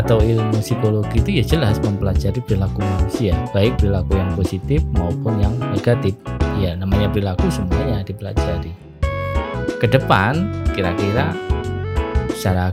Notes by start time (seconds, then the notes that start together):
Already playing: B1
0.04 C#4 D4 F#4 A4, snare
0.20 kick, open hi-hat
0.38 A3 D4 F#4 D5, closed hi-hat
0.52 snare, closed hi-hat
0.71 B2 A3 D4 F#4 C#5, closed hi-hat
0.85 closed hi-hat
1.03 A1 A3 D4 F#4 C#5, closed hi-hat
1.17 B1 C#4 D4 F#4 G#4, kick, closed hi-hat
1.36 closed hi-hat
1.49 A3 D4 F#4 C#5, kick, closed hi-hat
1.67 D2 C#4 D4 F#4 A4, snare, closed hi-hat
1.82 muted fingered electric bass stroke, snare, closed hi-hat
2.00 C#2
2.15 kick, closed hi-hat
2.34 closed hi-hat
2.48 B1, closed hi-hat
2.66 snare, closed hi-hat
2.80 A3 C#4 D4 F#4 B4 C#5, open hi-hat
2.98 C#4 D4 F#4 A4, kick, closed hi-hat
3.13 G#4 E5, snare, closed hi-hat
3.32 B2 A3 D4 F#4 A4 C#5 F#5, kick, snare, closed hi-hat
3.46 C#5 A5, closed hi-hat
3.65 B1 A3 D4 F#4 A4 C#5 F#5, snare, closed hi-hat
3.79 C#2, kick, closed hi-hat
3.97 closed hi-hat
4.11 B3 E4 G#4 C#5, kick, closed hi-hat
4.29 E2, snare, closed hi-hat
4.44 muted fingered electric bass stroke, snare, closed hi-hat
4.63 C#2, closed hi-hat
4.77 kick, closed hi-hat
4.95 B3 D#4 E4 G#4, kick, closed hi-hat
5.10 C#3, closed hi-hat
5.27 B3 D#4 E4 G#4, snare, closed hi-hat
5.43 muted fingered electric bass stroke, kick, open hi-hat
5.61 C#3 B3 E4 G#4 D#5, closed hi-hat
5.76 snare, closed hi-hat
5.93 C#3 B3 E4 G#4 C#5
6.08 closed hi-hat
6.26 B1 B3 E4 G#4 C#5, closed hi-hat
6.40 C#2 B3 E4 G#4 B4 C#5, kick, snare, crash
6.92 C#2 B3 E4 G#4 B4 C#5, kick, snare
7.38 C#2 B3 E4 G#4 B4 C#5, kick, snare
7.71 C#2 B3 E4 G#4 B4, kick, snare
8.36 C#2 B3 E4 G#4 B4, kick, snare, crash
9.03 F#1 C#5, kick, closed hi-hat
9.34 A3 B3 C#4 E4 G#4 A4 B4 C#5, kick, closed hi-hat
9.54 B1 E4 G#4 B4, snare, closed hi-hat
9.68 snare, closed hi-hat
9.86 A1, closed hi-hat
10.00 E4 F#4 G#4 B4, closed hi-hat
10.18 closed hi-hat
10.33 F#1 E4, closed hi-hat
10.52 snare
10.65 A3 B3 E4 F#4, kick, closed hi-hat
10.84 A3 E4 G#4 C#5, closed hi-hat
10.98 A3 B3 C#4 E4 G#4 A4, snare, closed hi-hat
11.17 F#2 A3 E4 F#4 G#4 B4, closed hi-hat
11.31 F#4, open hi-hat
11.49 E1 A3 B3 E4 G#4 B4, kick, closed hi-hat
11.64 F#1, closed hi-hat
11.84 A4
11.95 A3 B3 C#4 E4 G#4 A4 B4 C#5, kick, closed hi-hat
12.14 B1 E4 G#4 B4, kick, snare, closed hi-hat
12.29 snare, closed hi-hat
12.49 A1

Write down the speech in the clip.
atau ilmu psikologi itu ya jelas mempelajari perilaku manusia, baik perilaku yang positif maupun yang negatif. Ya, namanya perilaku semuanya dipelajari. Ke depan kira-kira secara